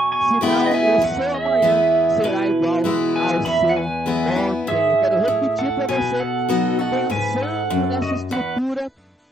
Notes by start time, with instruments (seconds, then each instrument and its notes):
Already playing: steel-string acoustic guitar B2, pedal steel guitar C#6
0.12 pedal steel guitar G#5 C#6
0.41 steel-string acoustic guitar E3 G#3 B3 E4, pedal steel guitar G5 B5
0.66 pedal steel guitar D#5
0.71 steel-string acoustic guitar B3 E4, pedal steel guitar E5 G#5
0.75 pedal steel guitar G#4
1.02 steel-string acoustic guitar E2, pedal steel guitar B4 F#5
1.34 pedal steel guitar G#4 E5
1.62 steel-string acoustic guitar E3 G#3 B3 E4
2.24 steel-string acoustic guitar B2, pedal steel guitar E4 B4
2.84 steel-string acoustic guitar E3 G#3 B3 E4
3.16 pedal steel guitar B4 G#5
3.45 steel-string acoustic guitar E2, pedal steel guitar E5 B5
3.69 pedal steel guitar F#5
3.76 pedal steel guitar B4 G#5
4.06 steel-string acoustic guitar E3 G#3 B3 E4
4.36 steel-string acoustic guitar B3 E4
4.67 steel-string acoustic guitar G#2, pedal steel guitar G#4 E5
5.28 steel-string acoustic guitar A2
5.59 pedal steel guitar A4 F#5
5.88 steel-string acoustic guitar B2, pedal steel guitar B4 G#5
6.20 pedal steel guitar A4 F#5
6.49 steel-string acoustic guitar F#3 B3 D#4 F#4
6.79 steel-string acoustic guitar D#4 F#4, pedal steel guitar A4 F#5
7.10 steel-string acoustic guitar G#2, pedal steel guitar B4 G#5
7.42 pedal steel guitar A4 F#5
7.70 steel-string acoustic guitar F#2
8.02 pedal steel guitar F#4 D#5
8.31 steel-string acoustic guitar E2, pedal steel guitar B4 F#5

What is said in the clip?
senão o seu amanhã será igual ao seu ontem. Eu quero repetir para você, pensando nessa estrutura